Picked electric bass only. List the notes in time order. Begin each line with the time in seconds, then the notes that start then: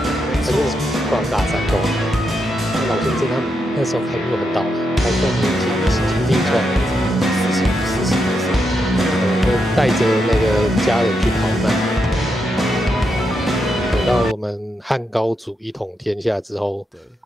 0.05 D2
0.34 D2
0.50 D2
0.80 D2
0.94 D2
1.23 B1
1.38 A1
1.82 A1
2.13 A1
2.26 A1
2.58 A1
2.73 A1
3.02 D#2
4.98 B1
5.27 B1
5.42 F#2
5.87 A2
6.17 B1
6.31 F#2
6.76 B1
7.06 B1
7.21 F#2
7.64 A2
7.95 B1
8.10 F#2
8.54 B1
8.85 B1
8.99 F#2
9.44 A2
9.74 B1
9.89 A2
10.33 B1
10.62 B1
10.77 F#2
11.22 A2
11.52 B1
11.66 A2
12.12 B1
12.41 B1
12.58 B1
12.88 B1
13.02 B1
13.33 F#2
13.48 B1
13.78 F#1
13.93 B1
14.22 B1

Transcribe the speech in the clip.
没错，他就是狂打山东。那老先生他们那时候还没有很老了，还算年轻，年轻力壮，五四十四十多岁，对， 就带着那个家人去逃难啊。对，等到我们汉高祖一统天下之后，对，